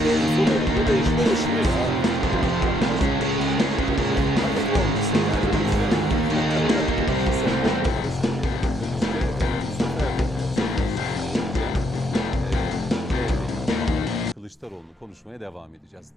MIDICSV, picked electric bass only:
0, 0, Header, 1, 2, 480
1, 0, Start_track
1, 0, Tempo, 388350
1, 117, Time_signature, 4, 2, 24, 8
1, 17698, End_track
2, 0, Start_track
2, 0, Title_t, "Picked electric bass"
2, 0, Program_c, 0, 34
2, 108, Note_on_c, 0, 39, 97
2, 320, Note_off_c, 0, 39, 0
2, 354, Note_on_c, 0, 39, 84
2, 563, Note_off_c, 0, 39, 0
2, 588, Note_on_c, 0, 39, 84
2, 800, Note_off_c, 0, 39, 0
2, 826, Note_on_c, 0, 39, 88
2, 1039, Note_off_c, 0, 39, 0
2, 1074, Note_on_c, 0, 49, 105
2, 1284, Note_off_c, 0, 49, 0
2, 1309, Note_on_c, 0, 39, 93
2, 1521, Note_off_c, 0, 39, 0
2, 1559, Note_on_c, 0, 39, 95
2, 1767, Note_off_c, 0, 39, 0
2, 1793, Note_on_c, 0, 43, 87
2, 2004, Note_off_c, 0, 43, 0
2, 2032, Note_on_c, 0, 29, 85
2, 2243, Note_off_c, 0, 29, 0
2, 2274, Note_on_c, 0, 29, 87
2, 2484, Note_off_c, 0, 29, 0
2, 2518, Note_on_c, 0, 29, 87
2, 2726, Note_off_c, 0, 29, 0
2, 2753, Note_on_c, 0, 36, 89
2, 2963, Note_off_c, 0, 36, 0
2, 3003, Note_on_c, 0, 29, 104
2, 3417, Note_off_c, 0, 29, 0
2, 3475, Note_on_c, 0, 36, 94
2, 3685, Note_off_c, 0, 36, 0
2, 3716, Note_on_c, 0, 37, 82
2, 3925, Note_off_c, 0, 37, 0
2, 3955, Note_on_c, 0, 37, 98
2, 4165, Note_off_c, 0, 37, 0
2, 4203, Note_on_c, 0, 37, 84
2, 4409, Note_off_c, 0, 37, 0
2, 4427, Note_on_c, 0, 37, 100
2, 4640, Note_off_c, 0, 37, 0
2, 4671, Note_on_c, 0, 37, 96
2, 4882, Note_off_c, 0, 37, 0
2, 4919, Note_on_c, 0, 46, 106
2, 5126, Note_off_c, 0, 46, 0
2, 5157, Note_on_c, 0, 37, 99
2, 5365, Note_off_c, 0, 37, 0
2, 5400, Note_on_c, 0, 37, 90
2, 5607, Note_off_c, 0, 37, 0
2, 5649, Note_on_c, 0, 44, 91
2, 5852, Note_off_c, 0, 44, 0
2, 5872, Note_on_c, 0, 32, 91
2, 6082, Note_off_c, 0, 32, 0
2, 6122, Note_on_c, 0, 32, 84
2, 6328, Note_off_c, 0, 32, 0
2, 6350, Note_on_c, 0, 32, 99
2, 6561, Note_off_c, 0, 32, 0
2, 6601, Note_on_c, 0, 39, 88
2, 6807, Note_off_c, 0, 39, 0
2, 6836, Note_on_c, 0, 32, 105
2, 7251, Note_off_c, 0, 32, 0
2, 7306, Note_on_c, 0, 38, 106
2, 7518, Note_off_c, 0, 38, 0
2, 7553, Note_on_c, 0, 39, 95
2, 7761, Note_off_c, 0, 39, 0
2, 7780, Note_on_c, 0, 39, 95
2, 7994, Note_off_c, 0, 39, 0
2, 8023, Note_on_c, 0, 39, 85
2, 8235, Note_off_c, 0, 39, 0
2, 8250, Note_on_c, 0, 39, 92
2, 8468, Note_off_c, 0, 39, 0
2, 8503, Note_on_c, 0, 39, 82
2, 8715, Note_off_c, 0, 39, 0
2, 8751, Note_on_c, 0, 36, 92
2, 8959, Note_off_c, 0, 36, 0
2, 8984, Note_on_c, 0, 36, 90
2, 9196, Note_off_c, 0, 36, 0
2, 9225, Note_on_c, 0, 36, 90
2, 9436, Note_off_c, 0, 36, 0
2, 9460, Note_on_c, 0, 40, 91
2, 9673, Note_off_c, 0, 40, 0
2, 9706, Note_on_c, 0, 29, 87
2, 9907, Note_off_c, 0, 29, 0
2, 9936, Note_on_c, 0, 29, 74
2, 10141, Note_off_c, 0, 29, 0
2, 10189, Note_on_c, 0, 29, 76
2, 10388, Note_off_c, 0, 29, 0
2, 10426, Note_on_c, 0, 29, 82
2, 10626, Note_off_c, 0, 29, 0
2, 10666, Note_on_c, 0, 29, 95
2, 10866, Note_off_c, 0, 29, 0
2, 10910, Note_on_c, 0, 29, 84
2, 11109, Note_off_c, 0, 29, 0
2, 11133, Note_on_c, 0, 29, 86
2, 11339, Note_off_c, 0, 29, 0
2, 11386, Note_on_c, 0, 36, 79
2, 11586, Note_off_c, 0, 36, 0
2, 11627, Note_on_c, 0, 29, 91
2, 11827, Note_off_c, 0, 29, 0
2, 11861, Note_on_c, 0, 29, 79
2, 12064, Note_off_c, 0, 29, 0
2, 12110, Note_on_c, 0, 29, 86
2, 12309, Note_off_c, 0, 29, 0
2, 12356, Note_on_c, 0, 29, 87
2, 12552, Note_off_c, 0, 29, 0
2, 12594, Note_on_c, 0, 36, 98
2, 12989, Note_off_c, 0, 36, 0
2, 13054, Note_on_c, 0, 34, 96
2, 13259, Note_off_c, 0, 34, 0
2, 13323, Note_on_c, 0, 32, 86
2, 13517, Note_off_c, 0, 32, 0
2, 13542, Note_on_c, 0, 29, 97
2, 13744, Note_off_c, 0, 29, 0
2, 13795, Note_on_c, 0, 29, 80
2, 13992, Note_off_c, 0, 29, 0
2, 14044, Note_on_c, 0, 29, 87
2, 14238, Note_off_c, 0, 29, 0
2, 14278, Note_on_c, 0, 29, 86
2, 14474, Note_off_c, 0, 29, 0
2, 14522, Note_on_c, 0, 29, 95
2, 14717, Note_off_c, 0, 29, 0
2, 14757, Note_on_c, 0, 29, 86
2, 14954, Note_off_c, 0, 29, 0
2, 14986, Note_on_c, 0, 29, 94
2, 15188, Note_off_c, 0, 29, 0
2, 15245, Note_on_c, 0, 36, 88
2, 15439, Note_off_c, 0, 36, 0
2, 15481, Note_on_c, 0, 29, 90
2, 15676, Note_off_c, 0, 29, 0
2, 15702, Note_on_c, 0, 29, 79
2, 15906, Note_off_c, 0, 29, 0
2, 15944, Note_on_c, 0, 29, 85
2, 16147, Note_off_c, 0, 29, 0
2, 16195, Note_on_c, 0, 29, 85
2, 16394, Note_off_c, 0, 29, 0
2, 16428, Note_on_c, 0, 36, 93
2, 16828, Note_off_c, 0, 36, 0
2, 16907, Note_on_c, 0, 39, 89
2, 17110, Note_off_c, 0, 39, 0
2, 17148, Note_on_c, 0, 39, 77
2, 17396, Note_off_c, 0, 39, 0
2, 17396, Note_on_c, 0, 34, 83
2, 17596, Note_off_c, 0, 34, 0
2, 17629, Note_on_c, 0, 34, 75
2, 17698, Note_off_c, 0, 34, 0
2, 17698, End_track
0, 0, End_of_file